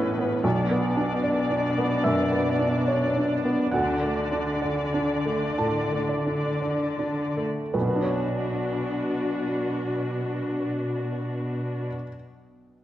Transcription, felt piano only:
0.00 0.41 A1 soft
0.00 0.18 B3 soft
0.00 0.47 E4 soft
0.00 0.47 C#5 soft
0.00 0.48 E5 soft
0.00 0.48 A5 medium
0.18 0.44 B3 soft
0.44 2.00 B1 soft
0.71 1.13 B3 soft
0.97 1.40 D4 soft
1.24 1.66 D5 soft
1.51 1.94 D4 soft
1.78 2.21 B3 soft
2.04 2.48 F#2 soft
2.04 3.68 E5 medium
2.32 2.76 B3 soft
2.59 3.04 D4 soft
2.88 3.33 C#5 soft
3.16 3.62 D4 soft
3.45 3.73 B3 soft
3.72 5.54 D2 soft
3.72 5.53 F#5 medium
4.03 4.50 A3 soft
4.32 4.81 D4 soft
4.62 5.12 D5 soft
4.94 5.45 D4 soft
5.25 5.78 A3 soft
5.58 6.12 A2 soft
5.58 6.05 A5 soft
5.92 6.47 A3 soft
6.09 6.60 D5 soft
6.26 6.84 D4 soft
6.62 7.22 D5 soft
6.99 7.60 D4 soft
7.37 7.74 A3 soft
7.74 11.87 B1 soft
7.74 11.86 B4 soft
7.81 11.94 B2 soft
7.88 12.01 B3 soft
7.95 12.08 D4 soft
8.02 12.15 C#5 soft

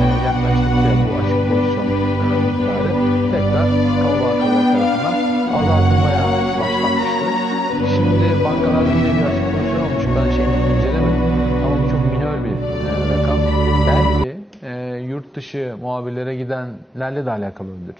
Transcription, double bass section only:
0.00 0.24 B1 soft
0.34 1.01 B1 soft
1.10 1.76 G1 soft
1.84 2.48 G1 soft
2.57 3.21 G1 soft
3.30 3.91 G1 soft
5.52 6.13 F#1 soft
7.72 8.43 G1 soft
8.47 9.26 E1 soft
9.26 10.07 F#1 soft
10.08 12.34 B1 soft
12.60 14.24 D2 soft

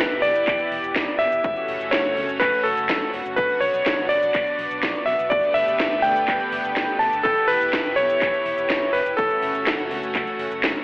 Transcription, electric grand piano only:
0.00 0.24 B4 loud
0.22 1.22 D5 loud
1.19 1.94 E5 loud
1.91 2.42 C#5 loud
2.40 2.65 B4 loud
2.64 3.09 A4 medium
3.36 3.62 B4 medium
3.61 4.11 C#5 medium
4.09 5.02 D5 loud
5.06 5.31 E5 loud
5.30 5.53 D5 loud
5.54 6.05 E5 loud
6.02 6.96 G5 loud
6.99 7.25 A5 loud
7.23 7.49 A4 loud
7.48 7.98 B4 loud
7.96 8.96 C#5 loud
8.93 9.16 B4 medium
9.17 10.59 A4 medium

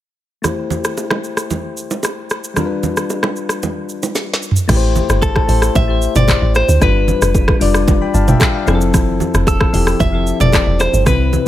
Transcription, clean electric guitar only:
5.23 5.76 A4 medium
5.76 6.16 E5 loud
6.16 6.53 D5 loud
6.56 6.82 C5 medium
6.83 7.58 B4 medium
9.48 10.02 A4 medium
10.00 10.41 E5 loud
10.41 10.81 D5 loud
10.80 11.06 C5 loud
11.07 11.48 B4 medium

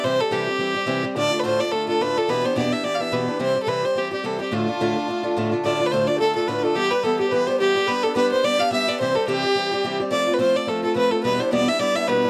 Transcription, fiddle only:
0.04 0.22 C5 loud
0.20 0.34 A4 medium
0.33 1.04 G4 medium
1.16 1.41 D5 loud
1.39 1.44 B4 medium
1.45 1.61 C5 medium
1.60 1.73 D5 medium
1.72 1.88 A4 medium
1.89 2.03 A4 medium
2.01 2.19 B4 medium
2.17 2.31 A4 medium
2.29 2.46 B4 medium
2.45 2.57 C5 medium
2.57 2.74 D5 medium
2.72 2.86 E5 medium
2.84 2.96 D5 medium
2.94 3.02 F5 medium
3.00 3.14 E5 medium
3.12 3.40 B4 medium
3.41 3.61 C5 medium
3.63 3.70 A4 medium
3.68 3.86 B4 medium
3.85 4.00 C5 medium
3.98 4.12 G4 medium
4.12 4.26 G4 medium
4.25 4.40 A4 medium
4.41 4.54 G4 medium
4.53 5.52 F4 medium
5.64 5.87 D5 medium
5.86 5.93 B4 medium
5.91 6.08 C5 medium
6.07 6.19 D5 medium
6.20 6.34 A4 loud
6.35 6.49 A4 medium
6.48 6.58 B4 medium
6.58 6.64 B4 medium
6.62 6.76 A4 medium
6.75 6.92 G4 loud
6.90 7.05 B4 medium
7.03 7.19 A4 medium
7.19 7.33 G4 medium
7.31 7.48 B4 medium
7.47 7.59 C5 medium
7.60 7.90 G4 medium
7.88 8.04 B4 loud
8.03 8.15 A4 medium
8.16 8.30 B4 medium
8.32 8.46 C5 medium
8.44 8.61 D5 loud
8.59 8.71 F5 medium
8.72 8.90 E5 medium
8.88 8.99 D5 medium
9.00 9.16 C5 medium
9.15 9.27 A4 medium
9.27 9.95 G4 medium
10.11 10.35 D5 medium
10.33 10.40 B4 medium
10.40 10.58 C5 medium
10.56 10.70 D5 medium
10.68 10.83 A4 medium
10.84 10.95 A4 medium
10.96 11.12 B4 medium
11.11 11.23 A4 medium
11.23 11.41 B4 medium
11.39 11.52 C5 medium
11.52 11.70 D5 medium
11.68 11.81 E5 medium
11.80 11.97 D5 medium
11.96 12.09 E5 medium
12.08 12.29 B4 medium

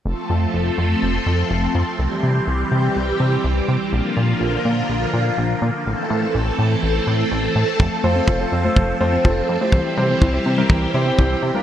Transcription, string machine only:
0.05 1.97 F3 medium
0.05 1.97 A3 medium
0.05 3.89 C4 medium
0.05 1.97 A4 medium
1.99 3.91 E3 medium
1.99 3.91 G3 medium
1.99 3.91 G4 medium
3.92 5.84 D3 medium
3.92 5.84 F3 medium
3.92 5.84 A#3 medium
3.92 5.84 F4 medium
5.86 7.78 E3 medium
5.86 9.69 A3 medium
5.86 11.63 C4 medium
5.86 9.69 A4 medium
7.80 9.71 F3 medium
9.73 11.63 E3 medium
9.73 11.63 G3 medium
9.73 11.63 G4 medium

